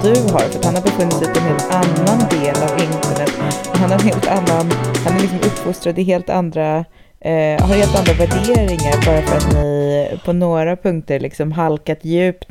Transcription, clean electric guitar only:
0.00 0.15 B3 medium
0.00 0.15 F#4 loud
0.00 0.15 A4 loud
0.39 0.63 B3 medium
0.39 0.63 F#4 medium
0.39 0.63 B4 medium
0.86 1.05 D4 medium
0.86 1.06 G4 medium
0.86 1.06 A4 medium
1.24 muted clean electric guitar stroke medium
1.35 muted clean electric guitar stroke soft
1.58 2.17 C#4 medium
1.58 2.17 E4 medium
1.58 2.18 F#4 loud
2.30 2.55 C#4 medium
2.30 2.55 E4 medium
2.30 2.54 A4 medium
2.55 3.03 D4 medium
2.55 3.03 G4 medium
2.55 3.03 A4 loud
3.16 muted clean electric guitar stroke medium
3.27 muted clean electric guitar stroke soft
3.75 3.99 B3 loud
3.75 3.99 F#4 loud
3.75 3.99 A4 loud
4.22 4.47 B3 medium
4.22 4.47 F#4 medium
4.22 4.47 A4 medium
4.71 4.90 D4 medium
4.71 4.90 G4 medium
4.71 4.90 A4 medium
5.08 muted clean electric guitar stroke medium
5.19 muted clean electric guitar stroke soft
5.42 5.67 E4 medium
5.42 5.67 F#4 medium
5.42 5.67 C#5 loud
7.59 muted clean electric guitar stroke loud
7.72 7.89 G4 medium
7.72 7.90 A4 medium
7.72 7.90 B4 medium
7.72 7.90 F#5 loud
8.07 muted clean electric guitar stroke soft
8.20 muted clean electric guitar stroke soft
8.31 8.50 G4 medium
8.31 8.50 A4 medium
8.31 8.50 B4 medium
8.31 8.50 F#5 medium
8.68 muted clean electric guitar stroke loud
8.79 muted clean electric guitar stroke soft
9.03 9.22 G4 medium
9.03 9.22 A4 medium
9.03 9.22 D5 medium
9.03 9.22 E5 loud
9.27 9.56 F#4 medium
9.27 9.56 C#5 medium
9.27 9.56 D5 medium
9.27 9.56 E5 loud

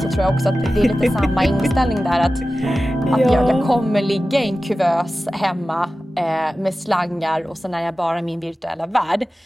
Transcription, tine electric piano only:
0.00 0.35 C#3 medium
0.00 0.36 A#3 medium
0.00 0.38 E4 medium
1.44 1.68 C#3 medium
1.44 1.68 A#3 medium
1.44 1.69 E4 medium
2.63 3.26 C#3 medium
2.63 3.27 A#3 medium
2.67 3.28 E4 medium
3.25 7.55 D#3 medium
3.25 7.58 G#3 medium
3.31 7.61 G4 medium

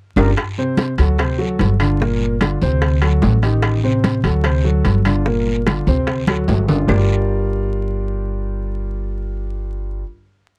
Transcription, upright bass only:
0.16 0.32 G1 medium
0.98 1.56 D2 medium
1.60 2.56 G1 medium
2.62 3.19 D2 loud
3.23 4.18 A1 medium
4.24 4.81 D2 medium
4.85 5.81 G1 medium
5.87 6.44 D2 medium
6.48 6.84 G1 medium
6.88 10.02 G1 medium

